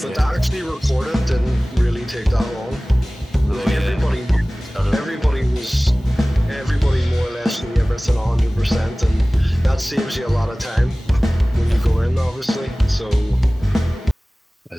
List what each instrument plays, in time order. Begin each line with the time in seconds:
0.18 muted fingered electric bass stroke, kick, closed hi-hat
0.36 fingered electric bass B1, closed hi-hat
0.50 closed hi-hat
0.69 muted fingered electric bass stroke, closed hi-hat
0.81 fingered electric bass C#2, closed hi-hat
1.00 snare, closed hi-hat
1.14 fingered electric bass B1, snare, closed hi-hat
1.31 kick, closed hi-hat
1.46 fingered electric bass B1, snare, open hi-hat
1.64 closed hi-hat
1.77 fingered electric bass A1, kick, closed hi-hat
1.95 snare
2.08 closed hi-hat
2.26 fingered electric bass G1, kick, closed hi-hat
2.40 snare, closed hi-hat
2.58 closed hi-hat
2.71 muted fingered electric bass stroke, snare, closed hi-hat
2.88 fingered electric bass B1, kick, closed hi-hat
3.02 closed hi-hat
3.21 muted fingered electric bass stroke, closed hi-hat
3.33 fingered electric bass C#2, kick, closed hi-hat
3.53 snare, closed hi-hat
3.66 fingered electric bass B1, snare, closed hi-hat
3.98 fingered electric bass B1, snare, open hi-hat
4.16 closed hi-hat
4.29 fingered electric bass A1, kick, closed hi-hat
4.48 snare, closed hi-hat
4.61 closed hi-hat
4.78 fingered electric bass G1, closed hi-hat
4.93 snare, closed hi-hat
5.11 closed hi-hat
5.24 muted fingered electric bass stroke, kick, open hi-hat
5.42 fingered electric bass B1, closed hi-hat
5.56 closed hi-hat
5.73 fingered electric bass C#2, closed hi-hat
5.86 fingered electric bass B1, kick, closed hi-hat
6.04 fingered electric bass B1, snare, closed hi-hat
6.18 fingered electric bass C#2, snare, closed hi-hat
6.36 fingered electric bass A1, kick, closed hi-hat
6.50 snare, open hi-hat
6.67 fingered electric bass G1, closed hi-hat
6.82 fingered electric bass E1, kick, crash
7.13 closed hi-hat
7.46 snare, closed hi-hat
7.62 muted fingered electric bass stroke
7.76 fingered electric bass G1, kick, snare, closed hi-hat
8.07 muted fingered electric bass stroke, kick, closed hi-hat
8.25 fingered electric bass B1
8.38 kick, closed hi-hat
8.56 fingered electric bass G1, snare
8.70 fingered electric bass E1, snare, closed hi-hat
9.03 fingered electric bass D#1, kick, snare, open hi-hat
9.20 kick
9.34 fingered electric bass E1, kick, closed hi-hat
9.52 snare
9.65 kick, closed hi-hat
9.97 snare, closed hi-hat
10.15 muted fingered electric bass stroke
10.29 fingered electric bass G1, closed hi-hat
10.59 muted fingered electric bass stroke, closed hi-hat
10.77 fingered electric bass B1, kick
10.90 closed hi-hat
11.09 fingered electric bass G1, kick, snare
11.23 fingered electric bass E1, snare, closed hi-hat
11.40 kick
11.54 fingered electric bass D#1, snare, open hi-hat
11.72 kick, snare
11.86 fingered electric bass E1, kick, closed hi-hat
12.16 closed hi-hat
12.49 snare, closed hi-hat
12.67 muted fingered electric bass stroke
12.80 fingered electric bass G1, kick, snare, closed hi-hat
13.11 muted fingered electric bass stroke, kick, closed hi-hat
13.30 fingered electric bass B1
13.42 kick, closed hi-hat
13.62 fingered electric bass G1, snare
13.75 fingered electric bass E1, snare, closed hi-hat
14.07 fingered electric bass D#1, kick, snare, open hi-hat